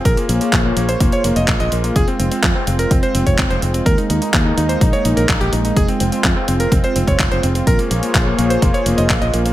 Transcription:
<<
  \new Staff \with { instrumentName = "Analog synth pad" } { \time 4/4 \key f \minor \tempo 4 = 126 << { <bes f' aes' c'' des''>1 | c'1 | <bes ees'>1 | <c' f'>1 |
<bes c'' des''>1 | } \\ { r1 | aes1~ | aes1~ | aes1 |
aes'1 | } >> }
  \new Staff \with { instrumentName = "Electric grand piano" } { \time 4/4 \key f \minor bes'16 bes16 bes16 bes16 r16 bes16 bes16 c''16 bes16 des''16 bes16 ees''16 bes16 ees''16 bes16 bes16 | aes'16 c'16 c'16 c'16 r16 c'16 c'16 bes'16 c'16 c''16 c'16 des''16 c'16 c''16 c'16 c'16 | bes'16 ees'16 ees'16 ees'16 r16 ees'16 ees'16 c''16 ees'16 des''16 ees'16 bes'16 ees'16 g'16 ees'16 ees'16 | aes'16 c'16 c'16 c'16 r16 c'16 c'16 bes'16 c'16 c''16 c'16 des''16 c'16 c''16 c'16 c'16 |
bes'16 bes16 bes16 bes16 r16 bes16 bes16 c''16 bes16 des''16 bes16 ees''16 bes16 ees''16 bes16 bes16 | }
  \new Staff \with { instrumentName = "Fingered electric bass" } { \clef bass \time 4/4 \key f \minor bes,,16 r16 bes,,16 r16 bes,,16 r16 bes,,16 r16 f,,16 r16 f,,16 f,,16 bes,,16 bes,,16 bes,,16 r16 | f,,16 r16 f,,16 r16 f,16 r16 f,,16 r16 f,,16 r16 f,,16 f,,16 f,,16 f,,16 f,,16 r16 | ees,16 r16 ees,16 r16 ees,16 r16 ees,16 r16 bes,,16 r16 bes,,16 bes,,16 bes,,16 bes,,16 bes,,16 r16 | f,,16 r16 f,,16 r16 f,16 r16 f,,16 r16 f,,16 r16 f,,16 f,,16 f,,16 f,,16 f,,16 r16 |
bes,,16 r16 bes,,16 r16 bes,,16 r16 bes,,16 r16 f,,16 r16 f,,16 f,,16 bes,,16 bes,,16 bes,,16 r16 | }
  \new DrumStaff \with { instrumentName = "Drums" } \drummode { \time 4/4 <hh bd>16 hh16 hh16 hh16 <hc hh bd>8 hh16 hh16 <hh bd>16 hh16 hh16 hh16 <hc hh bd>16 hh16 hh16 hh16 | <hh bd>16 hh16 hh16 hh16 <hc hh bd>8 hh16 hh16 <hh bd>16 hh16 hh16 <hh bd>16 <hc hh bd>16 hh16 hh16 hh16 | <hh bd>16 hh16 hh16 hh16 <hc hh bd>8 hh16 hh16 <hh bd>16 hh16 hh16 hh16 <hc hh bd>16 hh16 hh16 hh16 | <hh bd>16 hh16 hh16 hh16 <hc hh bd>8 hh16 hh16 <hh bd>16 hh16 hh16 <hh bd>16 <hc hh bd>16 hh16 hh16 hh16 |
<hh bd>16 hh16 hh16 hh16 <hc hh bd>8 hh16 hh16 <hh bd>16 hh16 hh16 hh16 <hc hh bd>16 hh16 hh16 hh16 | }
>>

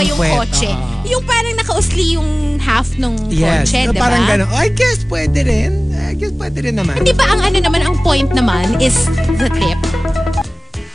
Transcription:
<<
  \new Staff \with { instrumentName = "Synth arpeggio sound" } { \time 4/4 \key fis \minor \tempo 4 = 138 r1 | r1 | r1 | r1 |
fis'16 r16 cis''16 fis'16 fis''16 fis'16 a''16 fis'16 cis'''16 r16 fis'16 cis''16 fis'16 fis''16 fis'16 a''16 | e'16 r16 b'16 e'16 e''16 e'16 gis''16 e'16 b''16 r16 e'16 b'16 e'16 e''16 e'16 gis''16 | }
  \new Staff \with { instrumentName = "Analog synth bass" } { \clef bass \time 4/4 \key fis \minor fis,,1 | e,,1 | a,,1 | d,1 |
fis,,1 | e,,1 | }
  \new DrumStaff \with { instrumentName = "Drums" } \drummode { \time 4/4 cymc4 r4 r4 r4 | r4 r4 r4 r4 | r4 r4 r4 r4 | r4 r4 r4 r4 |
r4 r4 r4 r4 | r4 r4 r4 r4 | }
>>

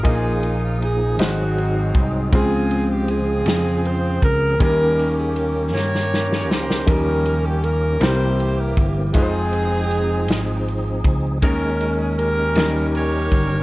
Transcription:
<<
  \new Staff \with { instrumentName = "Saxophone section" } { \time 6/8 \key ees \mixolydian \tempo 4. = 53 << { aes'8. f'16 aes'8 ges'4 r8 | aes'8. g'16 aes'4 c''8 bes'8 | bes'8. aes'16 bes'8 des''4 c''8 | bes'8. g'16 bes'8 c''8. bes'16 r8 |
aes'2~ aes'8 r8 | bes'8. aes'16 bes'4 des''4 | } \\ { <ees' f'>4. <c' ees'>4. | <c' f'>4 <c' f'>4. r8 | <des' g'>4. <g' bes'>4. | <des' g'>4. <e' g'>4. |
<c' ees'>2~ <c' ees'>8 r8 | des'4 <des' g'>4 <g' bes'>4 | } >> }
  \new Staff \with { instrumentName = "Grand piano" } { \time 6/8 \key ees \mixolydian <bes f' aes' ees''>4. <aes ees' ges' c''>4. | <aes c' f' c''>2. | <g des' ees' bes'>2. | <f g des' ees' bes'>4. <g c' e' bes'>4. |
<aes ees' f' ces'' c''>2. | <aes des' ees' bes'>4. <f g des' ees' bes'>4. | }
  \new Staff \with { instrumentName = "Grand piano" } { \clef bass \time 6/8 \key ees \mixolydian bes,4. aes,4. | des4. r4. | ees4. r4. | ees4. c4. |
r2. | ees4. ees4. | }
  \new Staff \with { instrumentName = "Tonewheel organ" } { \time 6/8 \key ees \mixolydian <f bes ees' aes'>4. <ges c' ees' aes'>4. | <des f c' aes'>2. | <ees bes des' g'>2.~ | <ees bes des' g'>4. <e bes c' ges' g'>4. |
<f c' ees' aes'>2. | <aes des' ees' bes'>4. <g des' ees' bes'>4. | }
  \new Staff \with { instrumentName = "Slap bass" } { \clef bass \time 6/8 \key ees \mixolydian bes,,4. aes,,4 c,8 | des,4. f,4 des,8 | ees,4. g,4 des,8 | ees,4. c,4 g,,8 |
f,,4. aes,,4 des,8 | ees,4. ees,4 g,,8 | }
  \new DrumStaff \with { instrumentName = "Drums" } \drummode { \time 6/8 <bd cymr>8 cymr8 cymr8 <cymr sn>8 cymr8 <bd cymr>8 | <bd cymr>8 cymr8 cymr8 <cymr sn>8 cymr8 <bd cymr>8 | <bd cymr>8 cymr8 cymr8 sn16 sn16 sn16 sn16 sn16 sn16 | <bd cymr>8 cymr8 cymr8 <cymr sn>8 cymr8 <bd cymr>8 |
<bd cymr>8 cymr8 cymr8 <cymr sn>8 cymr8 <bd cymr>8 | <bd cymr>8 cymr8 cymr8 <cymr sn>8 cymr8 <bd cymr>8 | }
>>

